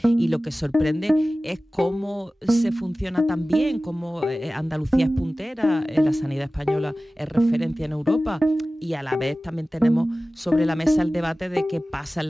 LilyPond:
\new Staff \with { instrumentName = "Synth arpeggio sound" } { \time 7/8 \key ees \major \tempo 4 = 86 bes4 ees'8 ees'4 g'4 | bes4 ees'8 ees'4 g'4 | c'4 ees'8 ees'4 g'4 | bes4 ees'8 ees'4 g'4 |
bes4 ees'8 ees'4 g'4 | }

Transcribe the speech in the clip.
Y lo que sorprende es cómo se funciona tan bien, cómo eh, Andalucía es puntera, eh, la sanidad española es referencia en Europa y a la vez también tenemos sobre la mesa el debate de qué pasa en